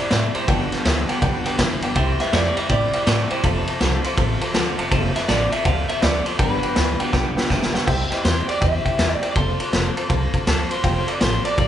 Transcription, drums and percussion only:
0.11 snare, ride
0.35 ride
0.48 kick, ride
0.72 snare, ride
0.85 snare, ride
1.09 ride
1.22 kick, ride
1.46 ride
1.59 kick, snare, ride
1.82 ride
1.95 kick, ride
2.20 snare, ride
2.33 snare, ride
2.57 ride
2.69 kick, ride
2.93 ride
3.07 snare, ride
3.30 ride
3.44 kick, ride
3.67 ride
3.81 snare, ride
4.04 ride
4.17 kick, ride
4.41 ride
4.54 snare, ride
4.79 ride
4.92 kick, ride
5.16 snare, ride
5.29 snare, ride
5.52 ride
5.65 kick, ride
5.89 ride
6.02 snare, ride
6.26 ride
6.39 kick, ride
6.63 ride
6.76 snare, ride
7.00 ride
7.13 kick, snare
7.38 snare
7.50 kick, snare
7.63 snare
7.75 snare
7.88 kick, crash
8.12 snare, ride
8.25 snare, ride
8.49 ride
8.62 kick, ride
8.86 kick, ride
8.99 snare, ride
9.23 ride
9.36 kick, ride
9.60 ride
9.73 snare, ride
9.97 ride
10.10 kick, ride
10.34 kick, ride
10.47 snare, ride
10.71 ride
10.84 kick, ride
11.08 ride
11.21 snare, ride
11.45 ride
11.58 kick, ride

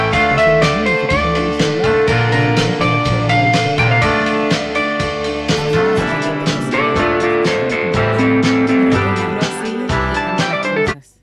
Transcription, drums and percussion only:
0.13 kick, ride
0.38 ride
0.62 snare, ride
0.86 ride
1.10 kick, ride
1.35 ride
1.59 snare, ride
1.84 kick, ride
2.08 kick, ride
2.32 ride
2.57 snare, ride
2.81 ride
3.05 kick, ride
3.29 ride
3.53 snare, ride
3.78 kick, ride
4.02 kick, ride
4.26 ride
4.50 snare, ride
4.75 ride
5.00 kick, ride
5.24 ride
5.48 snare, ride
5.73 ride
5.97 kick, closed hi-hat
6.22 closed hi-hat
6.46 snare, closed hi-hat
6.71 closed hi-hat
6.96 kick, closed hi-hat
7.20 closed hi-hat
7.45 snare, closed hi-hat
7.69 closed hi-hat
7.94 kick, closed hi-hat
8.18 closed hi-hat
8.43 snare, closed hi-hat
8.67 closed hi-hat
8.92 kick, closed hi-hat
9.16 closed hi-hat
9.41 snare, closed hi-hat
9.65 closed hi-hat
9.89 kick, closed hi-hat
10.14 closed hi-hat
10.38 snare, closed hi-hat
10.63 closed hi-hat
10.87 kick, closed hi-hat

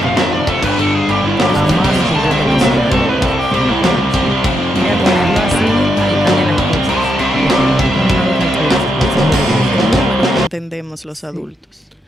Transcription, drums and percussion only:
0.17 snare, crash
0.47 kick, crash
0.63 kick, crash
0.79 crash
1.09 crash
1.40 snare, crash
1.69 kick, crash
1.84 kick, crash
2.00 crash
2.31 crash
2.61 snare, crash
2.92 kick, crash
3.22 kick, crash
3.54 crash
3.84 snare, crash
4.14 kick, crash
4.44 kick, crash
4.75 crash
5.06 snare, crash
5.36 kick, crash
5.51 kick
5.67 crash
5.97 crash
6.27 snare, crash
6.58 kick, crash
6.73 kick
6.89 crash
7.19 crash
7.50 snare, crash
7.79 kick, crash
8.10 kick, crash
8.40 crash
8.70 snare, crash
9.01 kick, snare
9.17 snare
9.32 kick, snare, crash
9.48 snare
9.78 snare
9.93 kick, snare
10.23 snare
10.37 snare

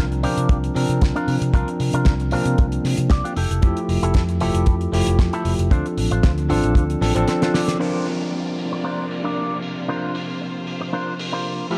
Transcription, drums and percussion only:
0.12 closed hi-hat
0.23 open hi-hat
0.38 closed hi-hat
0.49 kick, closed hi-hat
0.64 closed hi-hat
0.76 open hi-hat
0.90 closed hi-hat
1.01 kick, snare, closed hi-hat
1.16 closed hi-hat
1.28 open hi-hat
1.42 closed hi-hat
1.54 kick, closed hi-hat
1.68 closed hi-hat
1.80 open hi-hat
1.93 closed hi-hat
2.05 kick, snare, closed hi-hat
2.20 closed hi-hat
2.31 open hi-hat
2.45 closed hi-hat
2.58 kick, closed hi-hat
2.72 closed hi-hat
2.84 snare, open hi-hat
2.97 closed hi-hat
3.10 kick, snare, closed hi-hat
3.25 closed hi-hat
3.37 open hi-hat
3.51 closed hi-hat
3.62 kick, closed hi-hat
3.77 closed hi-hat
3.89 open hi-hat
4.03 closed hi-hat
4.14 kick, snare, closed hi-hat
4.29 closed hi-hat
4.40 open hi-hat
4.55 closed hi-hat
4.66 kick, closed hi-hat
4.81 closed hi-hat
4.94 open hi-hat
5.07 closed hi-hat
5.19 kick, snare, closed hi-hat
5.33 closed hi-hat
5.45 open hi-hat
5.59 closed hi-hat
5.71 kick, closed hi-hat
5.86 closed hi-hat
5.98 open hi-hat
6.11 closed hi-hat
6.23 kick, snare, closed hi-hat
6.38 closed hi-hat
6.50 open hi-hat
6.64 closed hi-hat
6.75 kick, closed hi-hat
6.90 closed hi-hat
7.02 snare, open hi-hat
7.16 closed hi-hat
7.28 snare, closed hi-hat
7.42 snare, closed hi-hat
7.54 snare, open hi-hat
7.68 snare, closed hi-hat
7.80 crash
8.06 open hi-hat
8.59 open hi-hat
9.11 open hi-hat
9.62 open hi-hat
10.15 open hi-hat
10.67 open hi-hat
11.19 open hi-hat
11.71 open hi-hat

